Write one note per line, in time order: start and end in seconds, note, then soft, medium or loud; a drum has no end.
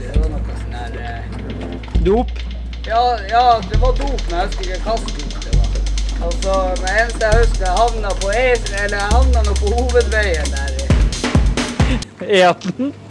0.00 0.13 F1 medium
0.04 closed hi-hat soft
0.16 1.92 A#1 medium
0.16 closed hi-hat medium
0.27 closed hi-hat soft
0.38 closed hi-hat soft
0.49 closed hi-hat soft
0.60 closed hi-hat medium
0.71 closed hi-hat soft
0.94 closed hi-hat soft
1.05 closed hi-hat medium
1.16 closed hi-hat soft
1.39 closed hi-hat soft
1.50 closed hi-hat medium
1.61 closed hi-hat soft
1.72 closed hi-hat soft
1.84 closed hi-hat soft
1.95 3.72 A#1 medium
1.95 closed hi-hat medium
2.06 closed hi-hat soft
2.17 closed hi-hat soft
2.28 closed hi-hat soft
2.39 closed hi-hat medium
2.51 closed hi-hat soft
2.73 closed hi-hat soft
2.84 closed hi-hat medium
2.95 closed hi-hat soft
3.18 closed hi-hat soft
3.29 closed hi-hat medium
3.40 closed hi-hat soft
3.51 closed hi-hat soft
3.63 closed hi-hat soft
3.74 5.51 F1 medium
3.74 closed hi-hat medium
3.85 closed hi-hat soft
3.96 closed hi-hat soft
4.07 closed hi-hat soft
4.19 closed hi-hat medium
4.30 closed hi-hat soft
4.52 closed hi-hat soft
4.63 closed hi-hat medium
4.75 closed hi-hat soft
4.97 closed hi-hat soft
5.08 closed hi-hat medium
5.19 closed hi-hat soft
5.30 closed hi-hat soft
5.42 closed hi-hat soft
5.53 7.30 G1 medium
5.53 closed hi-hat medium
5.64 closed hi-hat soft
5.75 closed hi-hat soft
5.86 closed hi-hat soft
5.98 closed hi-hat medium
6.09 closed hi-hat soft
6.31 closed hi-hat medium
6.42 closed hi-hat medium
6.54 closed hi-hat soft
6.76 closed hi-hat medium
6.87 closed hi-hat medium
6.98 closed hi-hat medium
7.10 closed hi-hat soft
7.21 closed hi-hat soft
7.32 9.09 F1 medium
7.32 closed hi-hat medium
7.43 closed hi-hat medium
7.54 closed hi-hat soft
7.66 closed hi-hat medium
7.77 closed hi-hat medium
7.88 closed hi-hat medium
8.10 closed hi-hat medium
8.21 closed hi-hat medium
8.33 closed hi-hat medium
8.55 closed hi-hat medium
8.66 closed hi-hat medium
8.77 closed hi-hat medium
8.89 closed hi-hat medium
9.00 closed hi-hat medium
9.11 10.88 C2 medium
9.11 closed hi-hat medium
9.22 closed hi-hat medium
9.33 closed hi-hat soft
9.45 closed hi-hat medium
9.56 closed hi-hat medium
9.67 closed hi-hat medium
9.78 closed hi-hat soft
9.89 closed hi-hat medium
10.01 closed hi-hat medium
10.12 closed hi-hat medium
10.23 closed hi-hat soft
10.34 closed hi-hat medium
10.45 closed hi-hat medium
10.57 closed hi-hat medium
10.68 closed hi-hat medium
10.79 closed hi-hat medium
10.90 kick loud
10.90 snare soft
10.90 closed hi-hat medium
11.01 closed hi-hat medium
11.12 open hi-hat loud
11.24 snare soft
11.24 closed hi-hat medium
11.35 kick loud
11.35 closed hi-hat medium
11.46 closed hi-hat medium
11.57 snare soft
11.57 open hi-hat loud
11.68 closed hi-hat medium
11.80 kick loud
11.80 snare medium
11.80 closed hi-hat medium
11.91 closed hi-hat medium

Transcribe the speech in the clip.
det. Det var noe sånn her eh, Dop? ja, ja, det var dop, men jeg husker ikke hvilken dop det var. Altså, det eneste jeg husker, jeg havna på Esel, eller jeg havna nå på hovedveien der. E18?